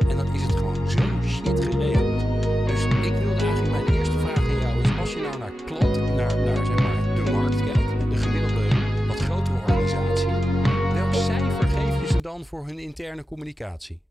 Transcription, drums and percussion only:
0.01 kick, closed hi-hat
0.27 closed hi-hat
0.49 kick, closed hi-hat
0.75 closed hi-hat
0.98 snare, closed hi-hat
1.24 closed hi-hat
1.46 closed hi-hat
1.72 closed hi-hat
1.95 kick, closed hi-hat
2.20 closed hi-hat
2.43 closed hi-hat
2.69 closed hi-hat
2.91 snare, closed hi-hat
3.17 closed hi-hat
3.40 closed hi-hat
3.65 closed hi-hat
3.88 kick, closed hi-hat
4.14 closed hi-hat
4.36 kick, closed hi-hat
4.62 closed hi-hat
4.85 snare, closed hi-hat
5.11 closed hi-hat
5.33 closed hi-hat
5.59 closed hi-hat
5.82 kick, closed hi-hat
6.07 closed hi-hat
6.30 closed hi-hat
6.56 closed hi-hat
6.78 snare, closed hi-hat
7.04 closed hi-hat
7.27 closed hi-hat
7.52 closed hi-hat
7.75 kick, closed hi-hat
8.01 closed hi-hat
8.23 closed hi-hat
8.49 closed hi-hat
8.71 snare, closed hi-hat
8.97 closed hi-hat
9.20 closed hi-hat
9.46 closed hi-hat
9.68 kick, closed hi-hat
9.94 closed hi-hat
10.17 closed hi-hat
10.43 closed hi-hat
10.65 snare, closed hi-hat
10.91 closed hi-hat
11.13 closed hi-hat
11.39 closed hi-hat
11.62 kick, closed hi-hat
11.88 closed hi-hat
12.10 kick, closed hi-hat

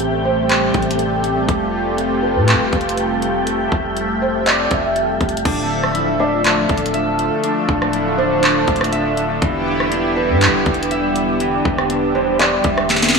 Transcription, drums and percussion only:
0.00 closed hi-hat
0.49 clap, closed hi-hat
0.74 kick, closed hi-hat
0.82 closed hi-hat
0.91 closed hi-hat
0.99 closed hi-hat
1.24 closed hi-hat
1.49 kick, closed hi-hat
1.98 closed hi-hat
2.48 clap, closed hi-hat
2.73 kick, closed hi-hat
2.81 closed hi-hat
2.89 closed hi-hat
2.97 closed hi-hat
3.22 closed hi-hat
3.47 closed hi-hat
3.72 kick
3.97 closed hi-hat
4.46 clap, closed hi-hat
4.71 kick, closed hi-hat
4.96 closed hi-hat
5.21 kick, closed hi-hat
5.29 closed hi-hat
5.37 closed hi-hat
5.45 kick, closed hi-hat, crash
5.84 cross-stick
5.95 closed hi-hat
6.44 clap, closed hi-hat
6.69 kick, closed hi-hat
6.78 closed hi-hat
6.86 closed hi-hat
6.94 closed hi-hat
7.19 closed hi-hat
7.44 closed hi-hat
7.69 kick
7.82 cross-stick
7.93 closed hi-hat
8.43 clap, closed hi-hat
8.68 kick, closed hi-hat
8.76 closed hi-hat
8.81 cross-stick, closed hi-hat
8.93 closed hi-hat
9.17 closed hi-hat
9.42 kick, closed hi-hat
9.80 cross-stick
9.92 closed hi-hat
10.41 clap, closed hi-hat
10.66 kick, closed hi-hat
10.74 closed hi-hat
10.83 closed hi-hat
10.91 closed hi-hat
11.16 closed hi-hat
11.40 closed hi-hat
11.65 kick
11.78 cross-stick
11.90 closed hi-hat
12.39 clap, closed hi-hat
12.64 kick, closed hi-hat
12.78 cross-stick
12.89 snare, closed hi-hat
12.96 snare
13.02 snare
13.09 snare
13.14 snare, closed hi-hat

